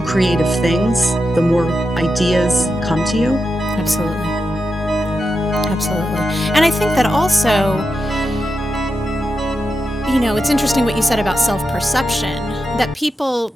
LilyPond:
<<
  \new Staff \with { instrumentName = "Pipe organ" } { \time 4/4 \key gis \minor \tempo 4 = 93 << { dis''16 gis'16 <dis'' b''>16 b16 dis''16 gis'16 <dis'' b''>16 b16 dis''16 gis'16 <dis'' b''>16 b16 dis''16 gis'16 <dis'' b''>16 b16 | dis''16 gis'16 <dis'' b''>16 dis16 dis''16 gis'16 <dis'' b''>16 dis16 dis''16 gis'16 <dis'' b''>16 dis16 dis''16 gis'16 <dis'' b''>16 dis16 | fis''16 gis'16 <fis'' bis''>16 dis16 fis''16 gis'16 <fis'' bis''>16 dis16 fis''16 gis'16 <fis'' bis''>16 dis16 fis''16 gis'16 <fis'' bis''>16 dis16 | e''16 gis'16 <e'' b''>16 gis,16 e''16 gis'16 <e'' b''>16 gis,16 e''16 gis'16 <e'' b''>16 gis,16 e''16 gis'16 <e'' b''>16 gis,16 |
eis''16 gis'16 <eis'' ais''>16 d16 eis''16 gis'16 <eis'' ais''>16 d16 eis''16 gis'16 <eis'' ais''>16 d16 eis''16 gis'16 <eis'' ais''>16 d16 | } \\ { b,8 dis'16 r8. dis'16 r16 b,8 dis'16 r8. dis'16 r16 | gis,8 dis'16 r8. dis'16 r16 dis16 r16 dis'16 r8. dis'16 r16 | gis,8 dis'16 r8. dis'16 r16 dis16 r16 dis'16 r8. dis'16 r16 | cis,8 cis'16 r8. cis'16 r16 gis,16 r16 cis'16 r8. cis'16 r16 |
d,8 ais16 r8. ais16 r16 d,8 ais16 r8. ais16 r16 | } >> }
  \new Staff \with { instrumentName = "Pipe organ" } { \clef bass \time 4/4 \key gis \minor b,,2 b,,2 | gis,,1 | gis,,1 | cis,,1 |
d,,2 d,,2 | }
>>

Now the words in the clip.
creative things, the more ideas come to you. Absolutely. Absolutely. And I think that also you know, it's interesting what you said about self perception, that people